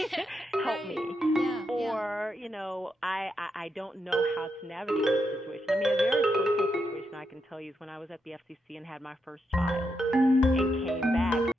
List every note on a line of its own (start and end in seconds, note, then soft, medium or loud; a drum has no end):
0.53 0.98 G4 medium
0.97 1.19 F4 medium
1.21 1.35 D#4 medium
1.36 2.79 F4 medium
4.12 4.84 A#4 medium
4.89 5.04 D#4 soft
4.89 4.98 G#4 medium
4.93 5.07 F4 soft
4.93 5.10 G4 soft
5.00 5.14 G#4 soft
5.00 5.18 A#4 medium
5.07 5.70 C5 medium
5.69 5.85 D5 medium
5.85 5.98 C5 medium
5.99 6.11 C5 medium
6.12 6.24 A#4 medium
6.24 6.34 G#4 medium
6.35 6.46 G4 medium
6.46 6.58 G#4 medium
6.59 6.73 G4 medium
6.74 7.81 F4 medium
9.53 9.83 F3 medium
9.53 calabash thump medium
9.68 10.13 C5 medium
9.68 calabash click soft
9.99 10.43 A#4 medium
10.13 10.43 C4 medium
10.13 calabash click soft
10.43 10.88 C5 medium
10.43 calabash thump medium
10.43 calabash click medium
10.59 10.73 G#4 medium
10.88 11.33 D#5 medium
11.03 11.32 A#3 medium
11.17 calabash thump soft
11.32 11.52 A#4 medium
11.32 calabash click medium
11.48 11.52 F4 medium